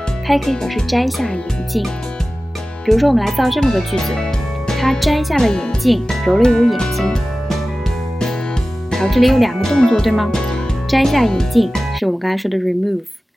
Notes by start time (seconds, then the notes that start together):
Already playing: E5
0.07 B1 B2, kick, closed hi-hat
0.42 E3 G#3 B3 E4, cross-stick, closed hi-hat
0.60 B3 E4, closed hi-hat
0.78 E2, kick, closed hi-hat
1.14 E3 G#3 B3 E4, cross-stick, closed hi-hat
1.49 B1 B2, kick, closed hi-hat
1.85 E3 G#3 B3 E4, cross-stick, closed hi-hat
2.02 B3 E4, closed hi-hat
2.20 E2, kick, closed hi-hat
2.55 E3 G#3 B3 E4, cross-stick, closed hi-hat
2.91 B1 F#2, kick, closed hi-hat
3.27 G#2 G#5 B5, cross-stick, closed hi-hat
3.45 closed hi-hat
3.62 A1 A2 E5 A5, kick, crash
3.81 D5 F#5
3.97 D2 E3 A3 C#4 E4, snare, open hi-hat
4.16 C#5 E5
4.33 C#2 E2 A4 C#5, kick, open hi-hat
4.67 B1 E3 A3 C#4 E4 A4 C#5, snare, open hi-hat
4.87 A4 C#5
5.03 C#2 A2, kick, open hi-hat
5.38 B1 E3 A3 C#4 E4, snare, open hi-hat
5.56 muted fingered electric bass stroke
5.74 A1 B2, kick, open hi-hat
6.09 C#2 C#3 E5 B5, snare, open hi-hat
6.45 D2 D3 F#5 A5, kick, open hi-hat
6.62 D5 F#5, muted fingered electric bass stroke
6.79 B1 D3 A3 D4 F#4, snare, open hi-hat
6.99 C#5 E5
7.15 C#2 G#2 A4 D5, kick, open hi-hat
7.50 D2 F#2 A4 D5, snare, open hi-hat
7.68 G#4 B4
7.86 E2, kick, open hi-hat
8.21 B2 E3 G#3 B3 E4, snare, open hi-hat
8.57 E2 B2, kick, open hi-hat
8.91 F#2 E3 G#3 B3 E4 G#5 B5, snare, open hi-hat
9.10 kick
9.28 E2 G#2 E5 G#5, kick, open hi-hat
9.45 D5 F#5, muted fingered electric bass stroke
9.63 F#2 E3 G#3 B3 E4, snare, open hi-hat
9.81 C#5 E5, muted fingered electric bass stroke
9.99 E2 B2 G#4 C#5, kick, open hi-hat
10.34 C2 E3 G#3 B3 E4 G#4 C#5, snare, open hi-hat
10.52 B3 E4 A4 C#5
10.69 B1 E2, kick, open hi-hat
11.04 A1 E3 G#3 B3 E4, snare, open hi-hat
11.40 B1 B2, kick, open hi-hat
11.57 muted fingered electric bass stroke
11.75 C#2 C#3 G#5 B5, snare, open hi-hat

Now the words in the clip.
它也可以表示摘下眼镜。比如说，我们来造这么个句子：他摘下了眼镜，揉了揉眼睛。好，这里有两个动作，对吗？摘下眼镜是我们刚才说的 remove。